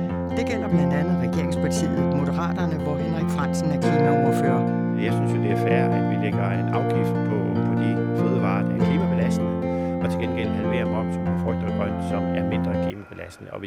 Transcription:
steel-string acoustic guitar
Already playing: F3 A3 C4
0.09 F2
0.30 C4
0.50 A3
0.72 F3
0.93 C4
1.33 F2
1.56 C4
1.76 A3
1.97 F3
2.18 C4
2.58 F2
2.79 C4
2.99 A3
3.20 F3
3.41 C4
3.82 A#2 F3 A#3 D4 F4
4.04 D4
4.26 A#3
4.45 F3
4.67 D4
5.07 A#2
5.29 D4
5.50 A#3
5.69 F3
5.92 D4
6.32 A#2
6.53 D4
6.73 A#3
6.94 F3
7.15 D4
7.55 A#2
7.77 D4
7.96 A#3
8.18 F3
8.38 D4
8.79 F2 F3 A3 C4 A4
9.00 C4
9.21 A3
9.40 F3
9.62 C4
10.01 F2
10.23 C4
10.44 A3
10.64 F3
10.85 C4
11.26 F2
11.48 C4
11.68 A3
11.88 F3
12.10 C4
12.52 F2
12.74 C4

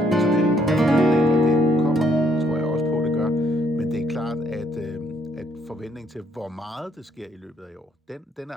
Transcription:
steel-string acoustic guitar
Already playing: A#2 F3 G#3 D4 F4
0.11 F3 D4
0.57 D#2
0.68 D#3
0.78 A#3
0.88 C#4
0.97 F#4
1.96 A#4
2.01 D#5

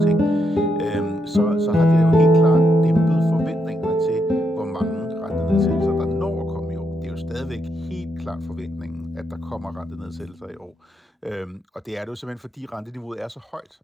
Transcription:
nylon-string guitar
Already playing: E3 G#3 D4
0.19 D4
0.56 G#4
0.94 D4
1.35 G#3
1.74 E3
2.13 A4
2.54 C4
2.95 A3
3.39 C4
3.83 A4
4.30 C4
4.80 A3
5.30 E2
5.49 G3
5.60 B3
5.70 E4
5.80 G4

